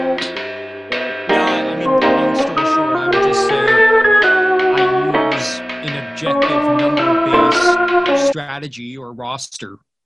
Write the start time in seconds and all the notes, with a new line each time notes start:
Already playing: F2 C4
0.18 ride
0.35 G2, ride
0.90 B2, hi-hat pedal, ride
1.09 G2
1.27 F2 G3 A#3 D#4, ride
1.45 C3, ride
1.86 C4
2.00 G2 G3 A#3 D#4, hi-hat pedal, ride
2.19 D#2
2.36 C2 C#4, ride
2.54 A2 D#4, ride
2.73 G2
2.92 D#2 F4
3.11 A#2 G4, hi-hat pedal, ride
3.49 G#4, ride
3.65 B2 A4, ride
4.04 G#4
4.20 D#2 F#4, hi-hat pedal, ride
4.59 ride
4.75 C#2, ride
5.14 A3 C#4 D#4
5.31 B1, hi-hat pedal, ride
5.69 ride
5.88 A#1, ride
6.26 C#4
6.40 D2 D4, hi-hat pedal, ride
6.79 ride
6.95 A1, ride
6.99 E4
7.33 A#3 D4 A4 C5
7.37 E4
7.48 C2 E4, hi-hat pedal, ride
7.55 F4
7.69 A#1
7.88 A1, ride
8.05 D2 C#4, ride